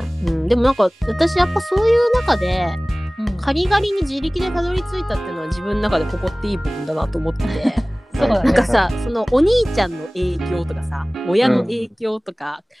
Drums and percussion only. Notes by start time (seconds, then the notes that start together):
0.27 kick, cross-stick, hi-hat pedal
0.65 kick, open hi-hat
1.02 kick, hi-hat pedal
1.39 kick, open hi-hat
1.76 kick, cross-stick, hi-hat pedal
2.14 kick, open hi-hat
2.52 kick, hi-hat pedal
2.89 kick, closed hi-hat
3.27 kick, cross-stick
3.65 kick, open hi-hat
4.02 kick, hi-hat pedal
4.39 kick, closed hi-hat
4.77 kick, cross-stick
5.14 kick, closed hi-hat
5.52 kick
5.89 kick, open hi-hat
6.09 cross-stick
6.27 kick, cross-stick, hi-hat pedal
6.65 kick, open hi-hat
7.02 kick, hi-hat pedal
7.40 kick, closed hi-hat
7.77 kick, cross-stick
8.14 kick, closed hi-hat
8.35 cross-stick
8.52 kick
8.89 kick, closed hi-hat
9.28 kick, cross-stick
9.65 kick, open hi-hat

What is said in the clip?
うん、でもなんか私やっぱそういう中で、うんカリガリに自力でたどり着いたっていうのは自分の中で誇っていい部分だなと思ってて。そうだね。なんかさ、そのお兄ちゃんの影響とかさ、親の影響とか、